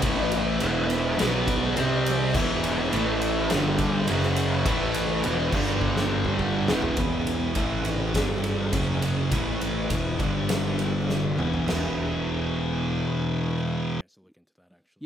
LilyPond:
<<
  \new Staff \with { instrumentName = "Tonewheel organ" } { \time 4/4 \key e \minor \tempo 4 = 103 << { <a b'>4 e''4 <b b'>4 <c' d''>4 | <e' e''>4 a4 <g a'>4 <fis gis'>4 | <a b'>4 e8 <g a'>2 <e e'>8 | <e e'>4 <a b'>4 <g a'>4 <fis gis'>4 |
<a b'>4 e8 <g a'>2 <e e'>8 | <e b e'>1 | } \\ { e'2 fis'4 g'4 | b'4 e'4 d'4 cis'4 | e'4 b8 d'2 b8 | b4 r4 d'4 cis'4 |
e'4 b8 d'2 b8 | r1 | } >> }
  \new Staff \with { instrumentName = "Distorted electric guitar" } { \clef bass \time 4/4 \key e \minor <a, e a>4 <e, b, e>4 <b, fis b>4 <c g c'>4 | <e, b, e>4 <a, e a>4 <g, d g>4 <fis, cis fis>4 | <a, e a>4 <e, b, e>8 <g, d g>2 <e, b, e>8 | <e, b, e>4 <a, e a>4 <g, d g>4 <fis, cis fis>4 |
<a, e a>4 <e, b, e>8 <g, d g>2 <e, b, e>8 | <e, b, e>1 | }
  \new Staff \with { instrumentName = "Distorted electric guitar" } { \clef bass \time 4/4 \key e \minor <a, e a>4 <e, b, e>4 <b, fis b>4 <c g c'>4 | <e, b, e>4 <a, e a>4 <g, d g>4 <fis, cis fis>4 | <a, e a>4 <e, b, e>8 <g, d g>2 <e, b, e>8 | <e, b, e>4 <a, e a>4 <g, d g>4 <fis, cis fis>4 |
<a, e a>4 <e, b, e>8 <g, d g>2 <e, b, e>8 | <e, b, e>1 | }
  \new Staff \with { instrumentName = "Distorted electric guitar" } { \clef bass \time 4/4 \key e \minor <a, e a>4 <e, b, e>4 <b, fis b>4 <c g c'>4 | <e, b, e>4 <a, e a>4 <g, d g>4 <fis, cis fis>4 | <a, e a>4 <e, b, e>8 <g, d g>2 <e, b, e>8 | r1 |
r1 | r1 | }
  \new Staff \with { instrumentName = "Picked electric bass" } { \clef bass \time 4/4 \key e \minor a,,4 e,,4 b,,4 c,4 | e,,4 a,,4 g,,4 fis,,4 | a,,4 e,,8 g,,2 e,,8 | e,,4 a,,4 g,,4 fis,,4 |
a,,4 e,,8 g,,2 e,,8 | e,,1 | }
  \new DrumStaff \with { instrumentName = "Drums" } \drummode { \time 4/4 <bd cymr>8 cymr8 cymr8 cymr8 <cymr sn>8 <bd cymr>8 cymr8 cymr8 | <cymc bd>8 cymr8 cymr8 cymr8 <cymr sn>8 <bd cymr>8 cymr16 sn16 cymr8 | <bd cymr>8 cymr8 cymr8 <cymc bd>8 bd16 sn8 bd16 bd8 sn16 tomfh16 | <bd cymr>8 cymr8 <bd cymr>8 cymr8 <bd cymr sn>8 cymr8 <bd cymr>8 cymr8 |
<bd cymr>8 cymr8 <bd cymr>8 <bd cymr>8 <cymr sn>8 cymr8 sn16 tommh16 toml16 tomfh16 | <cymc sn>4 r4 r4 r4 | }
>>